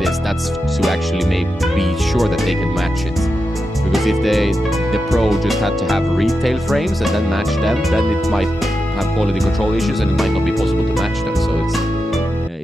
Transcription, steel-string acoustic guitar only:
X:1
M:4/4
L:1/16
Q:1/4=77
K:A
V:1 name="Steel-string acoustic guitar"
[E,B,] D G D B, G D B, E, D G D B, G D B, | E, C A C B, A C B, E, C A C B, A C B, | E, E G E B, G E B, E, E G E B, G E B, | E, C G C A,2 C A, E, C G C A, G E, B, |]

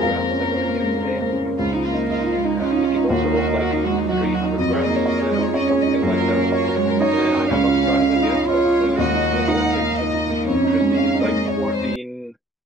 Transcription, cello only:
X:1
M:3/4
L:1/8
Q:1/4=121
K:Db
V:1 name="Cello"
B,4- B, z | z B,2 A, D2 | B,3 A, G,2 | z B,2 A, D2 |
B,3 A, E2 | D3 E F2 | G2 E2 z2 | D3 B, A,2 |]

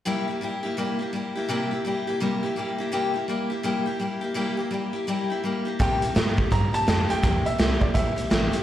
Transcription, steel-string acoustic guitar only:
X:1
M:4/4
L:1/8
Q:"Swing" 1/4=167
K:Cmix
V:1 name="Steel-string acoustic guitar"
[C,G,B,EG] [B,EG] [G,B,EG] [B,EG] [C,G,B,EG] [B,EG] [G,B,EG] [B,EG] | [C,G,B,EG] [B,EG] [G,B,EG] [B,EG] [C,G,B,EG] [B,EG] [G,B,EG] [B,EG] | [C,G,B,EG] [B,EG] [G,B,EG] [B,EG] [C,G,B,EG] [B,EG] [G,B,EG] [B,EG] | [C,G,B,EG] [B,EG] [G,B,EG] [B,EG] [C,G,B,EG] [B,EG] [G,B,EG] [B,EG] |
[C,G,B,EG] [B,EG] [C,G,B,EG] [B,EG] [G,B,EG] [B,EG] [C,G,B,EG] [B,EG] | [C,G,B,EG] [B,G] [C,G,B,EG] [B,EG] [G,B,EG] [B,EG] [C,G,B,EG] [B,EG] |]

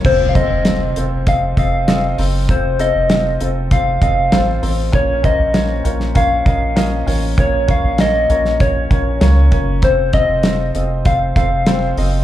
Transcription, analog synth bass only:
X:1
M:4/4
L:1/16
Q:1/4=98
K:Fphr
V:1 name="Analog synth bass" clef=bass
F,,,3 F,,,3 F,,,4 F,,,4 G,,,2 | F,,,3 F,,,3 F,,,4 F,,,2 =A,,,2 A,,,2 | B,,,3 B,,,3 B,,,4 B,,,4 =A,,,2 | B,,,3 B,,,3 B,,,4 B,,,2 D,,2 G,,,2 |
F,,,3 F,,,3 F,,,4 F,,,4 G,,,2 |]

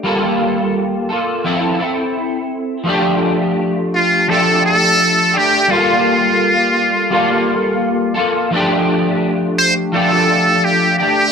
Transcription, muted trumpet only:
X:1
M:4/4
L:1/8
Q:"Swing 16ths" 1/4=85
K:F
V:1 name="Muted trumpet"
z8 | z3 F A A2 G | F6- F z | z3 c A2 G G |]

